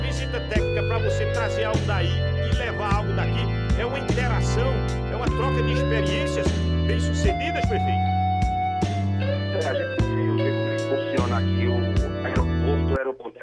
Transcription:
Already playing: fingered electric bass C2, tonewheel organ E3 C4 D4 A#4, tine electric piano E4 A#4 D5, lead electric guitar D5
0.16 closed hi-hat
0.55 fingered electric bass G1, tonewheel organ G3 B3 F4 A4, tine electric piano F4 A4, kick, closed hi-hat
0.59 tine electric piano B4, lead electric guitar B4
0.98 lead electric guitar C#5
1.34 closed hi-hat
1.73 fingered electric bass F1, snare, closed hi-hat
1.79 lead electric guitar D5
2.52 kick, closed hi-hat
2.91 fingered electric bass A1, kick, closed hi-hat
3.69 kick, closed hi-hat
4.08 fingered electric bass B1, snare, closed hi-hat
4.88 closed hi-hat
5.24 fingered electric bass D2, tonewheel organ E3 A3 D4 F#4, tine electric piano D4 F#4, kick, closed hi-hat
5.29 lead electric guitar C5, tine electric piano C6
5.70 lead electric guitar C#5
6.06 snare, closed hi-hat
6.45 fingered electric bass E2, lead electric guitar D5, snare, closed hi-hat
7.24 kick, closed hi-hat
7.28 lead electric guitar F5
7.63 fingered electric bass F#2, lead electric guitar F#5, kick, closed hi-hat
8.07 lead electric guitar F#5
8.42 kick, closed hi-hat
8.81 fingered electric bass G2, lead electric guitar F5, snare, closed hi-hat
9.22 lead electric guitar D5
9.61 closed hi-hat
9.81 lead electric guitar C5
9.97 fingered electric bass A2, tonewheel organ E3 G3 C#4 D#5, tine electric piano E4 F#4 B5, lead electric guitar C5, kick, closed hi-hat
10.39 tonewheel organ E3 A3 D4 F#4, lead electric guitar C#5
10.78 closed hi-hat
11.17 fingered electric bass F#2, lead electric guitar D5, snare, closed hi-hat
11.96 kick, closed hi-hat
12.36 fingered electric bass E2, kick, closed hi-hat

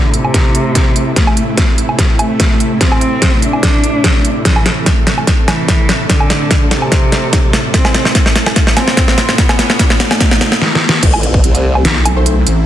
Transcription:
Already playing: supersaw synth A2 C3 A3 E4
0.14 cello C3, closed hi-hat
0.25 low woodblock
0.34 kick, snare, closed hi-hat
0.55 closed hi-hat
0.75 kick, snare, closed hi-hat
0.96 closed hi-hat
1.16 cello A3, kick, snare, closed hi-hat
1.27 low woodblock
1.37 closed hi-hat
1.57 kick, snare, closed hi-hat
1.78 closed hi-hat
1.89 low woodblock
1.99 kick, snare, closed hi-hat
2.19 cello A3, closed hi-hat, low woodblock
2.40 kick, snare, closed hi-hat
2.60 closed hi-hat
2.81 cello C4, kick, snare, closed hi-hat
2.92 low woodblock
3.01 closed hi-hat
3.22 kick, snare, closed hi-hat
3.42 cello D4, closed hi-hat
3.53 low woodblock
3.63 kick, snare, closed hi-hat
3.84 closed hi-hat
4.04 kick, snare, closed hi-hat
4.25 closed hi-hat
4.45 cello E3, supersaw synth A4, kick, snare, closed hi-hat, riser
4.56 low woodblock
4.66 snare, closed hi-hat
4.86 kick, snare, closed hi-hat
5.07 snare, closed hi-hat
5.18 low woodblock
5.27 kick, snare, closed hi-hat
5.48 cello E3, snare, closed hi-hat, low woodblock
5.68 kick, snare, closed hi-hat
5.89 snare, closed hi-hat
6.10 cello D3, kick, snare, closed hi-hat
6.20 low woodblock
6.30 snare, closed hi-hat
6.51 kick, snare, closed hi-hat
6.71 cello C3, snare, closed hi-hat
6.82 low woodblock
6.92 kick, snare, closed hi-hat
7.12 snare, closed hi-hat
7.33 kick, snare, closed hi-hat
7.53 snare, closed hi-hat
7.74 cello C4, kick, snare, closed hi-hat
7.85 snare, low woodblock
7.95 snare, closed hi-hat
8.05 snare
8.15 kick, snare, closed hi-hat
8.26 snare
8.36 snare, closed hi-hat
8.46 snare, low woodblock
8.56 kick, snare, closed hi-hat
8.67 snare
8.77 cello C4, snare, closed hi-hat, low woodblock
8.88 snare
8.97 kick, snare, closed hi-hat
9.08 snare
9.18 snare, closed hi-hat
9.29 snare
9.38 cello B3, kick, snare, closed hi-hat
9.49 snare, low woodblock
9.59 snare, closed hi-hat
9.70 snare
9.79 kick, snare, closed hi-hat
9.90 snare
10.00 cello A3, snare, closed hi-hat
10.11 snare, low woodblock
10.21 kick, snare, closed hi-hat
10.31 snare
10.41 snare, closed hi-hat
10.52 snare
10.62 snare
10.75 snare
10.89 snare
11.03 wobble bass A1, supersaw synth A3 C4 E4, kick, closed hi-hat, crash, impact
11.14 low woodblock
11.23 closed hi-hat
11.34 kick
11.44 wobble bass C2, closed hi-hat
11.55 closed hi-hat
11.75 low woodblock
11.85 wobble bass B1, snare, closed hi-hat
12.05 closed hi-hat, low woodblock
12.16 synth stab A3 E4 C5
12.26 closed hi-hat
12.47 wobble bass A1, closed hi-hat

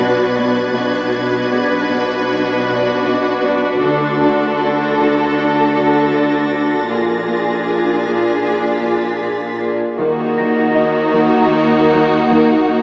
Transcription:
Already playing: double bass section B1, cello section B2, viola section D4 F#4, synth texture F#4 B4 D5, violin section B4 F#6 G#6 A6
0.37 cello section B3
0.75 double bass section B1, cello section B2, viola section D4 F#4, synth texture F#4 B4 D5, violin section B4
1.13 cello section B3
1.52 cello section B3, celesta G#4 G#6
1.90 cello section B2
2.30 cello section B3
2.68 cello section B2
3.06 cello section B2
3.45 cello section B3
3.83 double bass section D2, cello section D3, violin section A4 A6, synth texture A4, celesta D6
4.22 cello section D4
4.60 cello section D4, violin section A#6
4.99 cello section D3
5.37 cello section D4
5.76 cello section D3
6.14 cello section D3
6.53 cello section D4
6.90 double bass section A#1, cello section A#2, viola section D4 F4, synth texture F4 G#4 D5, violin section G#4
7.30 cello section A#3
7.68 cello section A#3
8.06 cello section A#2
8.32 violin section B6
8.45 cello section A#3
8.83 cello section A#2
9.22 cello section A#2
9.60 cello section A#3
9.98 double bass section D#2, cello section D#3, viola section A#3 D#4, violin section F#4, synth texture F#4 A#4 D#5
10.37 cello section D#3, celesta A#6
10.75 cello section D#4
11.14 cello section D#3
11.52 cello section D#3
11.91 cello section D#3
12.30 cello section D#3
12.68 cello section D#4

